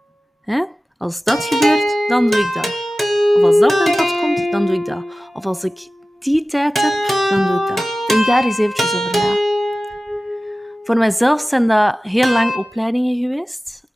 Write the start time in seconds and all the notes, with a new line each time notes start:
Already playing: C#5
1.28 A#4
1.52 A#4
1.62 G#4
2.32 C5
2.64 A#4
2.99 G#4
3.70 G4
3.86 F4
3.93 G4
3.99 F4
6.76 G#4
7.09 G4
7.77 A#4
8.10 C5
8.79 A#4
9.14 G#4
12.23 C5